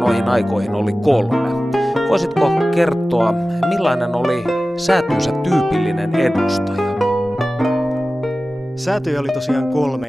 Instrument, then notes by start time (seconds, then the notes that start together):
hollow-body jazz guitar
0.06 G2 G3 A#3 F4 A#4
0.68 G#2
1.10 A#2
1.31 C3 A#3 E4 A#4
1.74 G#4
1.95 C#3 A#4
2.36 E3 G4
2.57 F3 G#4
3.20 F5
3.63 F5
3.85 D#5
4.25 D5
4.45 F4 C5
4.89 A#4
5.08 D3 C4 E4 A4
5.52 G4
5.71 E3 F#4
6.14 F3 E4
6.34 G2 B3 D4 F4
6.78 G#4
6.96 G#2
7.01 B4
7.38 B2 D5
7.59 C3 C4 D#4 A#4
7.65 D#5
8.23 A#4
9.29 D#5
9.49 C4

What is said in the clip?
noihin aikoihin oli kolme. Voisitko kertoa, millainen oli säätynsä tyypillinen edustaja? Säätöjä oli tosiaan kolme